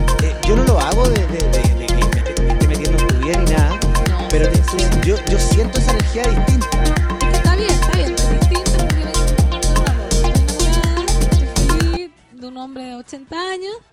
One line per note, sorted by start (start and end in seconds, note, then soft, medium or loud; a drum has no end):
0.00 0.14 F1 loud
0.00 11.97 F4 medium
0.00 11.97 A#4 medium
0.00 11.97 C5 medium
0.00 11.97 D#5 medium
0.00 0.41 A#5 loud
0.08 0.11 C5 medium
0.08 high woodblock medium
0.08 shaker soft
0.19 finger snap loud
0.19 kick loud
0.19 low bongo soft
0.19 shaker medium
0.39 1.98 G#5 loud
0.43 0.63 F1 loud
0.43 0.47 F4 medium
0.43 closed hi-hat loud
0.56 low bongo soft
0.67 kick loud
0.67 shaker medium
0.81 0.84 C5 medium
0.81 cowbell medium
0.81 high woodblock medium
0.81 shaker soft
0.92 1.11 F1 medium
0.92 closed hi-hat medium
0.92 low bongo soft
0.92 shaker soft
1.05 low conga loud
1.05 shaker soft
1.16 1.20 F4 medium
1.16 finger snap medium
1.16 kick loud
1.16 shaker medium
1.29 low bongo soft
1.40 1.60 F1 medium
1.40 closed hi-hat loud
1.53 1.57 C5 medium
1.53 shaker soft
1.64 kick loud
1.64 cowbell medium
1.64 low bongo soft
1.64 shaker medium
1.81 11.97 G5 loud
1.88 2.08 F1 loud
1.88 1.92 F4 medium
1.88 closed hi-hat loud
1.88 shaker soft
2.02 low bongo soft
2.02 high woodblock medium
2.02 shaker soft
2.13 finger snap loud
2.13 kick loud
2.13 shaker medium
2.26 2.29 C5 medium
2.37 2.56 F1 loud
2.37 closed hi-hat loud
2.37 low bongo soft
2.50 cowbell medium
2.61 2.65 F4 medium
2.61 kick loud
2.61 shaker medium
2.74 low bongo soft
2.74 shaker soft
2.85 3.05 F1 medium
2.85 closed hi-hat medium
2.85 shaker soft
2.98 3.02 C5 medium
2.98 shaker soft
3.09 finger snap loud
3.09 kick loud
3.09 low bongo soft
3.09 shaker medium
3.23 high woodblock medium
3.33 3.53 F1 loud
3.33 3.38 F4 medium
3.33 closed hi-hat loud
3.33 cowbell medium
3.47 low bongo soft
3.47 shaker soft
3.58 kick loud
3.58 shaker soft
3.71 3.74 C5 medium
3.82 4.01 F1 loud
3.82 closed hi-hat loud
3.82 low bongo soft
3.82 low conga medium
3.82 shaker soft
3.95 high woodblock medium
3.95 shaker soft
4.06 4.10 F4 medium
4.06 finger snap loud
4.06 kick loud
4.06 shaker medium
4.19 cowbell medium
4.19 low bongo soft
4.30 4.50 F1 loud
4.30 closed hi-hat loud
4.44 4.47 C5 medium
4.55 kick loud
4.55 low bongo soft
4.55 shaker medium
4.68 high woodblock medium
4.68 shaker soft
4.79 4.98 F1 medium
4.79 4.83 F4 medium
4.79 closed hi-hat medium
4.79 shaker soft
4.92 low bongo soft
4.92 low conga medium
4.92 shaker soft
5.03 finger snap loud
5.03 kick loud
5.03 cowbell medium
5.03 shaker medium
5.16 5.19 C5 medium
5.27 5.47 F1 loud
5.27 closed hi-hat loud
5.27 low bongo soft
5.40 shaker soft
5.51 5.55 F4 medium
5.51 kick loud
5.51 shaker soft
5.64 low bongo soft
5.75 5.95 F1 loud
5.75 closed hi-hat medium
5.75 low conga medium
5.75 shaker soft
5.89 5.92 C5 medium
5.89 cowbell medium
5.89 high woodblock medium
5.89 shaker soft
6.00 finger snap medium
6.00 kick loud
6.00 low bongo soft
6.00 shaker medium
6.24 6.43 F1 loud
6.24 6.28 F4 medium
6.24 closed hi-hat loud
6.37 low bongo soft
6.48 kick loud
6.48 shaker medium
6.61 6.65 C5 medium
6.61 shaker soft
6.72 6.92 F1 medium
6.72 closed hi-hat medium
6.72 cowbell medium
6.72 low bongo soft
6.72 shaker soft
6.85 6.91 D#4 medium
6.85 shaker soft
6.96 7.06 F4 loud
6.96 finger snap medium
6.96 kick loud
6.96 shaker soft
7.10 low bongo soft
7.10 high woodblock medium
7.21 7.40 F1 medium
7.21 7.27 C5 medium
7.21 closed hi-hat loud
7.34 7.39 F4 loud
7.34 shaker soft
7.45 kick loud
7.45 shaker soft
7.58 low bongo soft
7.69 7.89 F1 loud
7.69 7.73 F4 medium
7.69 open hi-hat medium
7.69 cowbell medium
7.69 low conga medium
7.69 shaker soft
7.82 high woodblock medium
7.82 shaker soft
7.93 finger snap medium
7.93 kick loud
7.93 low bongo soft
7.93 shaker medium
8.06 8.10 F4 medium
8.17 8.37 F1 loud
8.17 open hi-hat medium
8.31 low bongo soft
8.42 8.46 F4 medium
8.42 kick loud
8.42 shaker medium
8.55 cowbell medium
8.55 high woodblock medium
8.55 shaker soft
8.66 8.85 F1 medium
8.66 open hi-hat medium
8.66 low bongo soft
8.66 shaker soft
8.79 8.82 F4 medium
8.79 low conga medium
8.79 shaker soft
8.90 finger snap medium
8.90 kick loud
8.90 shaker soft
9.03 low bongo soft
9.14 9.34 F1 loud
9.14 9.18 F4 medium
9.14 open hi-hat medium
9.27 shaker soft
9.38 kick loud
9.38 cowbell medium
9.38 low bongo soft
9.38 shaker medium
9.52 9.55 F4 medium
9.63 9.82 F1 loud
9.63 open hi-hat medium
9.63 shaker soft
9.76 low bongo soft
9.76 high woodblock medium
9.76 shaker soft
9.87 9.91 F4 medium
9.87 finger snap medium
9.87 kick loud
9.87 shaker medium
10.11 10.31 F1 loud
10.11 open hi-hat medium
10.11 low bongo soft
10.24 10.27 F4 medium
10.24 cowbell medium
10.35 kick loud
10.35 shaker medium
10.48 open hi-hat soft
10.48 low bongo soft
10.48 shaker soft
10.59 10.79 F1 medium
10.59 10.63 F4 medium
10.59 open hi-hat medium
10.59 shaker soft
10.73 shaker soft
10.84 finger snap medium
10.84 kick loud
10.84 low bongo soft
10.84 shaker soft
10.97 11.00 F4 medium
10.97 high woodblock medium
11.08 11.27 F1 medium
11.08 open hi-hat medium
11.08 cowbell medium
11.21 low bongo soft
11.21 shaker soft
11.32 11.36 F4 medium
11.32 kick loud
11.32 shaker medium
11.56 11.76 F1 loud
11.56 open hi-hat medium
11.56 low bongo soft
11.56 low conga medium
11.56 shaker soft
11.69 11.73 F4 medium
11.69 high woodblock medium
11.69 shaker soft
11.80 finger snap medium
11.80 kick loud
11.80 shaker medium
11.94 cowbell medium
11.94 low bongo soft